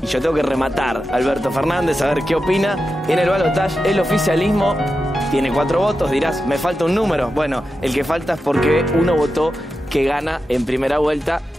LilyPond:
<<
  \new Staff \with { instrumentName = "Grand piano" } { \time 3/4 \key fis \major \tempo 4 = 84 cis''8. dis''16 eis''8 fis''8 ais''8 gis''8 | b''8 ais''8 gis''8 fis''8 eis''8 dis''8 | dis''8. eis''16 fis''8 gis''8 ais''8. gis''16 | gis''4 fis''4 r4 |
<fis, cis ais cis' fis' ais'>8 r2 r8 | }
  \new Staff \with { instrumentName = "Grand piano" } { \time 3/4 \key fis \major fis16 fis'16 ais16 cis'16 fis16 fis'16 ais16 cis'16 cis16 eis'16 gis16 cis'16 | dis16 fis'16 fis16 b16 dis16 fis'16 fis16 b16 dis16 fis'16 fis16 b16 | dis16 fis'16 gis16 bis16 cis16 fis'16 ais16 cis'16 cis16 eis'16 gis16 cis'16 | <fis cis' fis'>4 cis4 fis,4 |
r2. | }
>>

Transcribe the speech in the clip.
Y yo tengo que rematar, Alberto Fernández, a ver qué opina. En el balotaje, el oficialismo tiene cuatro votos. Dirás, me falta un número. Bueno, el que falta es porque uno votó que gana en primera vuelta